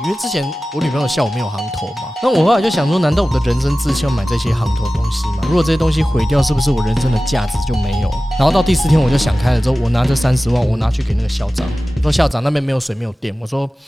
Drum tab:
CC |------------------------------------------------|------------------------------------------------|------------------------------------------------|------------------------------------------------|
HH |x--x--x--x--x--x--x--x--x--x--x--x--x-x-x-x-----|x--x--x--x--x-----o--x--x--x--x--x--x-----x-----|x--x--x--x--x--x--x--x--x--x--x--x--x-x-x-x-----|x--x--x--x--x--x--x--x--x--x--x--x--x-x-x-x-----|
SD |------------------------o-----------------------|------------------------o-----------o-----------|------------------------o-----------------------|------------------------o-----------------------|
BD |------------------------------------------------|------------------------------------------------|o-----o-----------------------------------o-----|o--------o--------------------------o-----o-----|

CC |------------------------------------------------|------------------------------------------------|x-----------------------------------------------|------------------------------------------------|
HH |x--x--x--x--x--x--x--x--x--x--x--x--x-x-x-x-----|x--x--x--x--x-----o--x--x--x--x--x--x-----x-----|---x--x--x--x--x--x--x--x--x--x--x--x-x-x-x-----|x--x--x--x--x--x--x--x--x--x--x--x--x-x-x-x-----|
SD |------------------------o-----------------------|------------------------o-----------o-o-o-o-o-o-|------------------------o-----------------------|------------------------o-----------------------|
BD |o-----o-----------------------------------o-----|o--------o--------------------o-----o-----------|o-----o-----------------------------------o-----|o--------o--------------------------o-----o-----|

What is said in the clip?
因为之前我女朋友笑我没有行头嘛，那我后来就想说，难道我的人生志向要买这些行头东西吗？如果这些东西毁掉，是不是我人生的价值就没有了？然后到第四天我就想开了，之后我拿这三十万，我拿去给那个校长。我说校长那边没有水没有电，我说